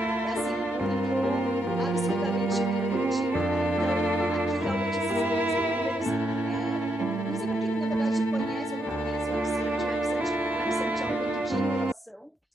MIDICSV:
0, 0, Header, 1, 5, 480
1, 0, Start_track
1, 0, Key_signature, -1, "minor"
1, 0, Tempo, 868307
1, 444, Time_signature, 6, 3, 24, 8
1, 919, Tempo, 843882
1, 2359, Tempo, 895522
1, 2839, Tempo, 940439
1, 4759, Tempo, 899550
1, 5719, Tempo, 867052
1, 6423, End_track
2, 0, Start_track
2, 0, Title_t, "Violin"
2, 0, Program_c, 0, 40
2, 0, Note_on_c, 0, 69, 39
2, 425, Note_off_c, 0, 69, 0
2, 448, Note_on_c, 0, 70, 49
2, 1856, Note_off_c, 0, 70, 0
2, 1865, Note_on_c, 0, 69, 47
2, 2567, Note_off_c, 0, 69, 0
2, 2584, Note_on_c, 0, 70, 47
2, 3300, Note_off_c, 0, 70, 0
2, 3317, Note_on_c, 0, 69, 36
2, 6176, Note_off_c, 0, 69, 0
2, 6205, Note_on_c, 0, 70, 47
2, 6423, Note_off_c, 0, 70, 0
2, 6423, End_track
3, 0, Start_track
3, 0, Title_t, "Viola"
3, 0, Program_c, 1, 41
3, 0, Note_on_c, 1, 65, 39
3, 1850, Note_off_c, 1, 65, 0
3, 1878, Note_on_c, 1, 65, 54
3, 2573, Note_off_c, 1, 65, 0
3, 2595, Note_on_c, 1, 64, 48
3, 4634, Note_off_c, 1, 64, 0
3, 4762, Note_on_c, 1, 65, 42
3, 6423, Note_off_c, 1, 65, 0
3, 6423, End_track
4, 0, Start_track
4, 0, Title_t, "Grand piano"
4, 0, Program_c, 2, 0
4, 0, Control_c, 2, 64, 127
4, 0, Note_on_c, 2, 38, 37
4, 0, Note_on_c, 2, 57, 35
4, 0, Note_on_c, 2, 65, 30
4, 0, Note_on_c, 2, 69, 37
4, 182, Note_off_c, 2, 57, 0
4, 182, Note_off_c, 2, 69, 0
4, 201, Note_off_c, 2, 65, 0
4, 201, Note_on_c, 2, 65, 27
4, 201, Note_on_c, 2, 69, 31
4, 421, Note_off_c, 2, 65, 0
4, 421, Note_off_c, 2, 69, 0
4, 423, Note_off_c, 2, 38, 0
4, 445, Note_on_c, 2, 43, 47
4, 455, Control_c, 2, 64, 0
4, 557, Control_c, 2, 64, 127
4, 679, Note_on_c, 2, 58, 31
4, 681, Note_on_c, 2, 67, 35
4, 895, Note_off_c, 2, 58, 0
4, 896, Note_off_c, 2, 67, 0
4, 923, Note_on_c, 2, 65, 37
4, 923, Note_on_c, 2, 67, 39
4, 1141, Note_off_c, 2, 65, 0
4, 1141, Note_off_c, 2, 67, 0
4, 1157, Note_on_c, 2, 65, 37
4, 1161, Note_on_c, 2, 67, 44
4, 1377, Note_off_c, 2, 65, 0
4, 1378, Note_off_c, 2, 67, 0
4, 1401, Note_on_c, 2, 58, 40
4, 1405, Note_on_c, 2, 67, 46
4, 1617, Note_off_c, 2, 58, 0
4, 1619, Note_off_c, 2, 67, 0
4, 1640, Note_on_c, 2, 65, 35
4, 1643, Note_on_c, 2, 67, 39
4, 1854, Note_off_c, 2, 65, 0
4, 1855, Note_off_c, 2, 43, 0
4, 1856, Note_off_c, 2, 67, 0
4, 1878, Note_on_c, 2, 41, 49
4, 1888, Control_c, 2, 64, 0
4, 1969, Control_c, 2, 64, 127
4, 2118, Note_on_c, 2, 57, 32
4, 2121, Note_on_c, 2, 69, 37
4, 2336, Note_off_c, 2, 57, 0
4, 2338, Note_off_c, 2, 69, 0
4, 2363, Note_on_c, 2, 69, 39
4, 2365, Note_on_c, 2, 65, 34
4, 2574, Note_off_c, 2, 41, 0
4, 2575, Note_off_c, 2, 69, 0
4, 2576, Note_off_c, 2, 65, 0
4, 2598, Note_on_c, 2, 43, 42
4, 2604, Control_c, 2, 64, 0
4, 2711, Control_c, 2, 64, 127
4, 2840, Note_on_c, 2, 58, 36
4, 2845, Note_on_c, 2, 67, 41
4, 3059, Note_off_c, 2, 58, 0
4, 3062, Note_off_c, 2, 67, 0
4, 3086, Note_on_c, 2, 64, 30
4, 3086, Note_on_c, 2, 67, 27
4, 3307, Note_off_c, 2, 43, 0
4, 3308, Note_off_c, 2, 64, 0
4, 3308, Note_off_c, 2, 67, 0
4, 3334, Control_c, 2, 64, 0
4, 3334, Note_on_c, 2, 45, 38
4, 3442, Control_c, 2, 64, 127
4, 3579, Note_on_c, 2, 57, 24
4, 3580, Note_on_c, 2, 64, 26
4, 3794, Note_off_c, 2, 57, 0
4, 3795, Note_off_c, 2, 64, 0
4, 3823, Note_on_c, 2, 64, 28
4, 4031, Note_off_c, 2, 64, 0
4, 4058, Note_on_c, 2, 64, 29
4, 4266, Note_off_c, 2, 64, 0
4, 4287, Note_on_c, 2, 57, 29
4, 4287, Note_on_c, 2, 64, 30
4, 4505, Note_off_c, 2, 57, 0
4, 4505, Note_off_c, 2, 64, 0
4, 4529, Note_on_c, 2, 64, 27
4, 4743, Note_off_c, 2, 64, 0
4, 4744, Note_off_c, 2, 45, 0
4, 4766, Note_on_c, 2, 38, 40
4, 4769, Control_c, 2, 64, 0
4, 4854, Control_c, 2, 64, 127
4, 5005, Note_on_c, 2, 57, 28
4, 5009, Note_on_c, 2, 65, 29
4, 5222, Note_off_c, 2, 57, 0
4, 5224, Note_off_c, 2, 65, 0
4, 5250, Note_on_c, 2, 62, 29
4, 5253, Note_on_c, 2, 65, 34
4, 5465, Note_off_c, 2, 62, 0
4, 5467, Note_off_c, 2, 65, 0
4, 5486, Note_on_c, 2, 62, 31
4, 5487, Note_on_c, 2, 65, 35
4, 5701, Note_off_c, 2, 62, 0
4, 5702, Note_off_c, 2, 65, 0
4, 5723, Note_on_c, 2, 57, 36
4, 5724, Note_on_c, 2, 65, 37
4, 5942, Note_off_c, 2, 57, 0
4, 5942, Note_off_c, 2, 65, 0
4, 5971, Note_on_c, 2, 62, 30
4, 5973, Note_on_c, 2, 65, 35
4, 6183, Note_off_c, 2, 38, 0
4, 6184, Note_off_c, 2, 62, 0
4, 6185, Note_off_c, 2, 65, 0
4, 6199, Note_on_c, 2, 43, 45
4, 6211, Control_c, 2, 64, 0
4, 6309, Control_c, 2, 64, 127
4, 6423, Note_off_c, 2, 43, 0
4, 6423, End_track
5, 0, Start_track
5, 0, Title_t, "Cello"
5, 0, Program_c, 3, 42
5, 0, Note_on_c, 3, 64, 59
5, 202, Note_on_c, 3, 62, 50
5, 211, Note_off_c, 3, 64, 0
5, 442, Note_on_c, 3, 60, 55
5, 451, Note_off_c, 3, 62, 0
5, 913, Note_off_c, 3, 60, 0
5, 916, Note_on_c, 3, 53, 60
5, 1159, Note_on_c, 3, 55, 70
5, 1168, Note_off_c, 3, 53, 0
5, 1634, Note_on_c, 3, 60, 69
5, 1642, Note_off_c, 3, 55, 0
5, 1872, Note_on_c, 3, 62, 65
5, 1881, Note_off_c, 3, 60, 0
5, 2584, Note_on_c, 3, 64, 71
5, 2592, Note_off_c, 3, 62, 0
5, 3320, Note_off_c, 3, 64, 0
5, 3329, Note_on_c, 3, 61, 53
5, 3812, Note_on_c, 3, 55, 46
5, 3820, Note_off_c, 3, 61, 0
5, 4041, Note_off_c, 3, 55, 0
5, 4044, Note_on_c, 3, 57, 53
5, 4521, Note_on_c, 3, 61, 45
5, 4529, Note_off_c, 3, 57, 0
5, 4757, Note_off_c, 3, 61, 0
5, 4761, Note_on_c, 3, 62, 63
5, 5480, Note_on_c, 3, 64, 65
5, 5488, Note_off_c, 3, 62, 0
5, 5962, Note_on_c, 3, 62, 60
5, 5970, Note_off_c, 3, 64, 0
5, 6200, Note_off_c, 3, 62, 0
5, 6203, Note_on_c, 3, 60, 67
5, 6423, Note_off_c, 3, 60, 0
5, 6423, End_track
0, 0, End_of_file